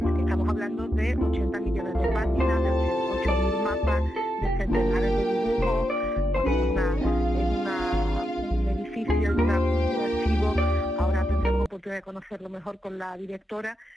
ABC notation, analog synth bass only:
X:1
M:4/4
L:1/16
Q:"Swing 16ths" 1/4=103
K:Eblyd
V:1 name="Analog synth bass" clef=bass
E,,4 z D,, D,,2 D,, C,, z A,,, z C,, B,,, C,, | D,,4 z C,, C,,2 z D,, D,,2 z2 F,,,2 | G,,,4 z F,,, F,,,2 z G,,, G,,,2 =B,,,2 ^G,,,2 | B,,,4 z _A,,, A,,,2 z B,,, B,,,2 z2 D,,2 |
E,,4 z D,, D,,2 E,,2 D,, D,,2 D,, C,,2 |]